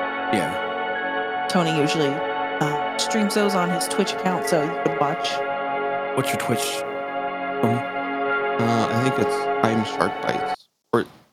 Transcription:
0.00 1.27 F#1 medium
0.00 1.27 F#2 soft
0.00 1.27 C#4 soft
0.00 1.27 A4 soft
0.00 1.27 C#5 soft
0.00 1.27 F#5 soft
0.00 1.28 F#5 soft
0.00 3.72 C#6 soft
0.00 3.71 F#6 soft
0.00 1.97 A6 soft
0.00 impact soft
0.95 3.01 G#6 soft
1.30 1.97 F#1 soft
1.30 4.06 F#1 medium
1.30 4.06 F#2 soft
1.30 4.06 C#4 soft
1.30 4.06 A4 soft
1.30 4.06 C#5 soft
1.30 4.06 F#5 soft
4.10 4.76 F#1 soft
4.10 6.85 F#1 medium
4.10 6.85 F#2 soft
4.10 6.85 C#4 soft
4.10 6.88 G#4 soft
4.10 6.85 C#5 medium
4.10 6.88 F5 soft
4.10 6.85 F5 soft
4.10 taiko soft
4.45 6.50 B6 soft
5.16 taiko soft
6.89 7.55 F#1 soft
6.89 9.65 F#1 medium
6.89 9.65 F#2 soft
6.89 9.64 C#4 soft
6.89 9.64 G#4 medium
6.89 9.64 G#4 soft
6.89 9.64 C#5 medium
6.89 9.64 F5 medium
6.89 9.64 F5 soft
8.30 10.35 F6 soft
9.68 10.34 F#1 soft
9.68 10.55 F#1 medium
9.68 10.55 F#2 medium
9.68 10.55 C#4 soft
9.68 10.55 A4 soft
9.68 10.55 C#5 soft
9.68 10.55 F#5 medium
9.68 taiko soft

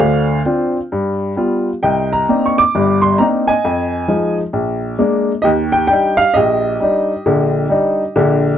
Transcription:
0.00 0.39 D2 medium
0.00 0.39 D3 medium
0.00 0.71 C5 medium
0.00 0.39 F5 medium
0.45 0.76 C4 soft
0.45 0.76 D4 soft
0.45 0.77 F4 medium
0.92 1.31 G2 medium
1.36 1.68 G3 soft
1.36 1.68 B3 soft
1.36 1.69 F4 medium
1.83 2.23 C2 medium
1.83 2.71 D#5 medium
1.83 2.11 G5 medium
2.13 2.47 A#5 medium
2.29 2.60 A#3 soft
2.29 2.60 C4 soft
2.29 2.60 D4 soft
2.29 2.61 D#4 soft
2.46 2.57 C#6 medium
2.58 3.01 D6 loud
2.75 3.14 G1 medium
2.75 3.15 G2 medium
3.02 3.18 C6 medium
3.18 3.51 A#3 soft
3.18 3.51 C4 soft
3.18 3.51 D4 soft
3.18 3.51 D#4 medium
3.18 3.25 A#5 medium
3.47 4.35 D#5 medium
3.47 4.35 G#5 medium
3.65 4.04 F2 medium
4.08 4.40 F3 soft
4.08 4.40 G#3 soft
4.08 4.41 D#4 medium
4.53 4.94 A#1 medium
4.99 5.31 G#3 medium
4.99 5.31 A#3 medium
4.99 5.31 D4 medium
5.42 5.84 D#2 medium
5.42 6.31 G4 medium
5.42 5.49 D#5 medium
5.72 5.86 G5 medium
5.87 6.21 G3 medium
5.87 6.22 D4 soft
5.87 6.22 D#4 medium
5.87 6.16 G5 medium
6.17 6.35 F5 loud
6.34 6.74 A#1 medium
6.34 8.58 G4 medium
6.34 8.58 D#5 medium
6.80 7.11 G3 medium
6.80 7.12 D4 medium
6.80 7.12 D#4 medium
7.26 7.65 A#1 medium
7.26 7.65 D3 medium
7.69 8.01 G3 medium
7.69 8.02 D4 soft
7.69 8.02 D#4 medium
8.16 8.57 A#1 medium
8.16 8.57 D3 medium

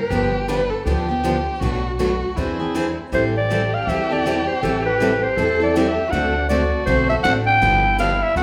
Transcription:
0.00 0.12 A#4 loud
0.00 0.47 B4 medium
0.10 0.71 G1 medium
0.10 0.31 D3 medium
0.10 0.32 F3 medium
0.10 0.32 B3 medium
0.10 0.32 D4 medium
0.10 0.49 G4 medium
0.10 0.32 G4 medium
0.48 0.60 D3 medium
0.48 0.60 F3 medium
0.48 0.60 B3 medium
0.48 0.60 D4 medium
0.48 0.60 G4 medium
0.48 0.71 B4 loud
0.70 0.85 A4 medium
0.86 1.46 D2 medium
0.86 1.07 D3 medium
0.86 1.07 F3 medium
0.86 1.07 B3 medium
0.86 1.07 D4 medium
0.86 1.61 G4 medium
0.86 1.07 G4 medium
1.08 1.23 B3 soft
1.08 1.24 D4 soft
1.08 1.23 G4 medium
1.24 1.35 D3 medium
1.24 1.35 F3 medium
1.24 1.35 B3 medium
1.24 1.35 D4 medium
1.24 1.35 G4 medium
1.60 2.22 B1 medium
1.60 1.82 B2 medium
1.60 1.83 F#3 medium
1.60 1.83 A3 medium
1.60 1.83 D4 medium
1.60 1.97 F#4 medium
1.60 1.83 F#4 medium
1.60 1.83 B4 medium
1.98 2.10 B2 medium
1.98 2.10 F#3 medium
1.98 2.10 A3 medium
1.98 2.11 D4 medium
1.98 2.38 F#4 medium
1.98 2.11 F#4 medium
1.98 2.11 B4 medium
2.36 2.97 E2 medium
2.36 2.58 E3 medium
2.36 2.58 C4 medium
2.36 2.58 D4 medium
2.36 2.97 E4 medium
2.36 2.58 G#4 medium
2.36 2.58 C5 medium
2.60 2.74 C4 soft
2.60 2.74 D4 soft
2.60 2.74 G#4 soft
2.74 2.85 E3 medium
2.74 2.86 C4 medium
2.74 2.86 D4 medium
2.74 2.86 G#4 medium
2.74 2.86 C5 medium
3.12 3.72 A1 medium
3.12 3.33 E3 medium
3.12 3.33 G3 medium
3.12 3.33 C4 medium
3.12 3.33 E4 medium
3.12 5.38 G4 medium
3.12 3.34 A4 medium
3.12 3.24 C5 medium
3.37 3.76 D5 medium
3.50 3.61 E3 medium
3.50 3.61 G3 medium
3.50 3.61 C4 medium
3.50 3.61 E4 medium
3.50 3.62 A4 medium
3.74 3.91 F5 medium
3.87 4.47 E2 medium
3.87 4.09 E3 medium
3.87 4.09 G3 medium
3.87 4.09 C4 medium
3.87 4.09 E4 medium
3.87 4.09 A4 medium
3.87 4.14 E5 medium
4.10 4.25 C4 soft
4.10 4.25 E4 soft
4.10 4.25 A4 soft
4.10 4.49 D5 medium
4.25 4.36 E3 medium
4.25 4.36 G3 medium
4.25 4.37 C4 medium
4.25 4.37 E4 medium
4.25 4.37 A4 medium
4.48 4.62 C5 medium
4.63 5.23 A1 medium
4.63 4.83 E3 medium
4.63 4.83 G3 medium
4.63 4.84 C4 medium
4.63 4.84 E4 medium
4.63 4.84 A4 medium
4.85 5.24 B4 medium
5.00 5.11 E3 medium
5.00 5.11 G3 medium
5.00 5.11 C4 medium
5.00 5.12 E4 medium
5.00 5.12 A4 medium
5.22 5.62 C5 medium
5.37 5.97 E2 medium
5.37 5.58 E3 medium
5.37 5.58 G3 medium
5.37 5.59 C4 medium
5.37 5.59 E4 medium
5.37 5.76 A4 medium
5.37 5.59 A4 medium
5.60 5.75 C4 soft
5.60 5.75 E4 soft
5.60 5.74 A4 medium
5.60 5.89 D5 medium
5.74 5.87 E3 medium
5.74 5.87 G3 medium
5.74 5.87 C4 medium
5.74 5.87 E4 medium
5.74 6.13 G4 medium
5.74 5.87 A4 medium
5.88 6.13 E5 medium
6.11 6.72 D2 medium
6.11 6.34 D3 medium
6.11 6.34 A3 medium
6.11 6.34 C4 medium
6.11 6.50 D4 medium
6.11 6.34 F#4 medium
6.11 6.34 A4 medium
6.11 6.48 F#5 medium
6.49 6.61 D3 medium
6.49 6.61 A3 medium
6.49 6.61 C4 medium
6.49 7.26 F#4 medium
6.49 6.62 F#4 medium
6.49 6.62 A4 medium
6.49 6.84 D5 medium
6.86 7.19 B1 medium
6.86 7.08 D3 medium
6.86 7.08 A3 medium
6.86 7.08 C4 medium
6.86 7.08 F#4 medium
6.86 7.08 A4 medium
6.86 7.07 C5 medium
7.09 7.23 C4 soft
7.09 7.24 F#4 soft
7.09 7.24 A4 medium
7.09 7.16 E5 medium
7.23 7.56 A1 medium
7.23 7.35 D3 medium
7.23 7.35 A3 medium
7.23 7.35 C4 medium
7.23 7.63 D4 medium
7.23 7.36 F#4 medium
7.23 7.36 A4 medium
7.23 7.34 F#5 medium
7.46 7.95 G5 loud
7.61 8.21 G1 medium
7.61 7.82 D3 medium
7.61 7.82 F3 medium
7.61 7.83 B3 medium
7.61 7.83 D4 medium
7.61 8.38 E4 medium
7.61 7.83 G4 medium
7.99 8.10 D3 medium
7.99 8.10 F3 medium
7.99 8.10 B3 medium
7.99 8.11 D4 medium
7.99 8.11 G4 medium
7.99 8.24 F5 medium
8.23 8.37 E5 medium
8.36 8.43 D2 medium
8.36 8.43 D3 medium
8.36 8.43 A3 medium
8.36 8.43 C4 medium
8.36 8.43 F#4 medium
8.36 8.43 A4 medium
8.36 8.43 F#5 medium

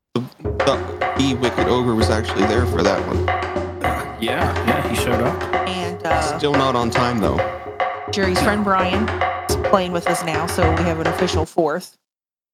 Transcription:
0.45 bombo low medium
0.45 djembe tone medium
0.45 djembe bass medium
0.60 bombo rim medium
0.60 cowbell medium
0.60 djembe slap medium
0.60 djembe slap soft
0.73 djembe tone medium
0.88 djembe tone soft
1.01 bombo rim medium
1.01 cowbell soft
1.01 djembe slap medium
1.16 djembe slap medium
1.16 djembe tone medium
1.30 bombo rim soft
1.30 djembe tone medium
1.30 djembe bass medium
1.44 djembe slap medium
1.58 bombo rim medium
1.58 bombo low medium
1.58 cowbell soft
1.58 djembe tone medium
1.73 djembe slap medium
1.73 djembe tone medium
2.01 bombo rim medium
2.01 cowbell soft
2.01 djembe bass medium
2.14 bombo rim soft
2.14 djembe tone medium
2.29 bombo rim soft
2.29 djembe slap medium
2.30 djembe slap soft
2.42 bombo rim medium
2.42 cowbell soft
2.42 djembe tone medium
2.57 djembe bass medium
2.70 bombo low medium
2.70 djembe tone medium
2.70 djembe bass medium
2.85 bombo rim medium
2.85 cowbell medium
2.85 djembe slap medium
2.87 djembe slap medium
2.98 djembe tone medium
3.13 djembe tone medium
3.13 djembe bass medium
3.28 bombo rim loud
3.28 cowbell soft
3.42 djembe slap medium
3.56 djembe tone medium
3.84 bombo rim medium
3.84 bombo low medium
3.84 cowbell soft
3.84 djembe slap soft
3.99 djembe slap medium
3.99 djembe tone medium
4.28 bombo rim medium
4.28 cowbell soft
4.28 djembe bass medium
4.41 djembe tone loud
4.41 djembe tone medium
4.56 bombo rim soft
4.56 djembe slap medium
4.56 djembe slap soft
4.68 bombo rim medium
4.68 cowbell soft
4.68 djembe tone medium
4.85 djembe tone medium
4.96 bombo low medium
4.96 djembe slap medium
4.96 djembe tone medium
4.96 djembe bass medium
5.11 bombo rim medium
5.11 cowbell medium
5.11 djembe tone medium
5.26 djembe tone medium
5.41 djembe slap medium
5.41 djembe tone medium
5.53 bombo rim medium
5.53 cowbell soft
5.53 djembe tone medium
5.69 djembe slap soft
5.82 bombo rim soft
5.82 djembe tone medium
5.82 djembe bass medium
6.10 bombo rim medium
6.10 bombo low medium
6.10 cowbell soft
6.26 djembe slap medium
6.26 djembe tone soft
6.53 bombo rim medium
6.53 cowbell medium
6.53 djembe slap medium
6.53 djembe bass medium
6.67 bombo rim soft
6.67 djembe tone medium
6.82 bombo rim soft
6.82 djembe slap soft
6.82 djembe tone medium
6.95 bombo rim medium
6.95 cowbell soft
6.95 djembe slap medium
7.23 bombo rim soft
7.23 bombo low medium
7.23 djembe tone medium
7.23 djembe bass medium
7.38 bombo rim medium
7.38 cowbell medium
7.38 djembe slap soft
7.66 bombo rim soft
7.66 djembe slap soft
7.66 djembe tone soft
7.80 bombo rim medium
7.80 cowbell soft
7.94 bombo rim soft
7.94 djembe slap medium
8.08 bombo rim soft
8.08 djembe slap soft
8.08 djembe tone medium
8.08 djembe bass medium
8.23 djembe tone medium
8.36 bombo rim medium
8.36 bombo low medium
8.36 cowbell soft
8.36 djembe slap medium
8.51 djembe slap medium
8.51 djembe tone medium
8.65 djembe slap soft
8.79 bombo rim medium
8.79 cowbell medium
8.79 djembe slap soft
8.79 djembe tone medium
8.79 djembe bass medium
8.93 djembe tone loud
8.93 djembe tone medium
9.08 djembe slap medium
9.21 bombo rim medium
9.21 cowbell soft
9.21 djembe slap soft
9.37 bombo rim soft
9.37 djembe slap soft
9.49 bombo low medium
9.49 djembe tone medium
9.49 djembe bass medium
9.64 bombo rim medium
9.64 cowbell medium
9.64 djembe slap medium
9.92 djembe tone medium
10.06 bombo rim loud
10.06 cowbell soft
10.21 djembe slap medium
10.33 bombo rim soft
10.33 djembe slap medium
10.33 djembe tone medium
10.33 djembe bass medium
10.49 djembe slap medium
10.62 bombo rim medium
10.62 bombo low loud
10.62 cowbell soft
10.62 djembe slap soft
10.62 djembe bass medium
10.77 djembe slap medium
10.77 djembe tone medium
11.05 bombo rim medium
11.05 cowbell soft
11.05 djembe slap medium
11.05 djembe bass medium
11.19 djembe slap medium
11.19 djembe tone medium
11.33 bombo rim soft
11.33 djembe slap soft
11.33 djembe bass medium

